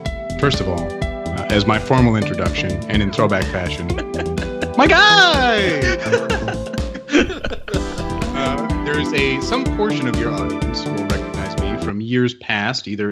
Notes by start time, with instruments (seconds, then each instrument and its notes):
Already playing: analog synth pad E3
0.06 fm bass E1, analog synth pad G3 B3 G4, lead electric guitar E5, kick, closed hi-hat
0.30 fm bass E1, closed hi-hat
0.42 fm bass E1, closed hi-hat
0.54 fm bass E1, lead electric guitar D5, kick, snare, closed hi-hat
0.78 fm bass E1, closed hi-hat
0.90 closed hi-hat
1.02 fm bass E1, lead electric guitar E5, kick, closed hi-hat
1.26 fm bass E2, closed hi-hat
1.38 closed hi-hat
1.50 fm bass E1, lead electric guitar B4, kick, snare, closed hi-hat
1.74 fm bass E1, open hi-hat
1.86 closed hi-hat
1.98 fm bass D2, analog synth pad D3 A3 E4, lead electric guitar D5, kick, closed hi-hat
2.22 fm bass D3, lead electric guitar D5, closed hi-hat
2.34 closed hi-hat
2.46 fm bass D2, kick, snare, closed hi-hat
2.58 fm bass D3
2.70 fm bass D2, closed hi-hat
2.82 closed hi-hat
2.94 fm bass D2, kick, closed hi-hat
3.18 fm bass D3, closed hi-hat
3.30 closed hi-hat
3.42 fm bass D2, kick, snare, closed hi-hat
3.66 fm bass D2, open hi-hat
3.78 closed hi-hat
3.90 fm bass E2, analog synth pad E3 G3 B3 G4, lead electric guitar G4, kick, closed hi-hat
4.14 fm bass E2, closed hi-hat
4.26 fm bass E2, closed hi-hat
4.38 fm bass E2, lead electric guitar B4, kick, snare, closed hi-hat
4.62 fm bass E2, closed hi-hat
4.74 closed hi-hat
4.86 fm bass E2, lead electric guitar G4, kick, closed hi-hat
4.98 lead electric guitar B4
5.10 fm bass E3, closed hi-hat
5.22 closed hi-hat
5.34 fm bass E2, lead electric guitar B4, kick, snare, closed hi-hat
5.58 fm bass E2, lead electric guitar C5, open hi-hat
5.70 closed hi-hat
5.82 fm bass A1, analog synth pad C3 E3 A3 E4, kick, closed hi-hat
6.06 fm bass A2, closed hi-hat
6.18 closed hi-hat
6.30 fm bass A1, kick, snare, closed hi-hat
6.42 fm bass A2
6.54 fm bass A1, open hi-hat
6.66 closed hi-hat
6.78 kick, snare
7.74 fm bass E1, analog polysynth E3 G3 B3 E4 G4, synth pluck D4, analog synth pad G4 B4 E5 B5, kick, closed hi-hat, crash
7.98 fm bass E1, analog polysynth E3 G3 B3 E4 G4, synth pluck E4, closed hi-hat
8.10 fm bass E1, closed hi-hat
8.22 fm bass E1, analog polysynth E3 G3 B3 E4 G4, lead electric guitar B3, synth pluck D4, kick, snare, closed hi-hat
8.34 synth pluck E4
8.46 fm bass E1, analog polysynth E3 G3 B3 E4 G4, synth pluck G4, closed hi-hat
8.58 closed hi-hat
8.70 fm bass E1, analog polysynth E3 G3 B3 E4 G4, lead electric guitar D4, kick, closed hi-hat
8.94 fm bass E2, analog polysynth E3 G3 B3 E4 G4, lead electric guitar D4, synth pluck F#4, closed hi-hat
9.06 synth pluck E4, closed hi-hat
9.18 fm bass E1, analog polysynth E3 G3 B3 E4 G4, lead electric guitar E4, synth pluck G4, kick, snare, closed hi-hat
9.42 fm bass E1, analog polysynth E3 G3 B3 E4 G4, synth pluck F#4, open hi-hat
9.54 closed hi-hat
9.66 fm bass D2, analog polysynth E3 A3 D4 E4 A4, synth pluck D4, lead electric guitar D4, analog synth pad A4 D5 D6, kick, closed hi-hat
9.90 fm bass D3, analog polysynth E3 A3 D4 E4 A4, synth pluck E4, closed hi-hat
10.02 closed hi-hat
10.14 fm bass D2, analog polysynth E3 A3 D4 E4 A4, synth pluck D4, kick, snare, closed hi-hat
10.26 fm bass D3, synth pluck E4
10.38 fm bass D2, analog polysynth E3 A3 D4 E4 B4, synth pluck G4, closed hi-hat
10.50 closed hi-hat
10.62 fm bass D2, analog polysynth E3 A3 D4 E4 A4, lead electric guitar D4, kick, closed hi-hat
10.86 fm bass D3, analog polysynth E3 A3 D4 E4 A4, synth pluck F#4, closed hi-hat
10.98 synth pluck E4, closed hi-hat
11.10 fm bass D2, analog polysynth E3 A3 D4 E4 C5, synth pluck G4, kick, snare, closed hi-hat
11.34 fm bass D2, analog polysynth E3 A3 D4 E4 A4, synth pluck F#4, open hi-hat
11.46 closed hi-hat
11.58 fm bass E2, analog polysynth E3 G3 B3 E4 G4, synth pluck D4, analog synth pad B4 G5 E6, kick, closed hi-hat
11.82 fm bass E2, analog polysynth E3 G3 B3 E4 G4, synth pluck E4, closed hi-hat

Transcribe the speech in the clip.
First of all, uh, as my formal introduction and in throwback fashion, my guy. uh, there's a some portion of your audience will recognize me from years past, either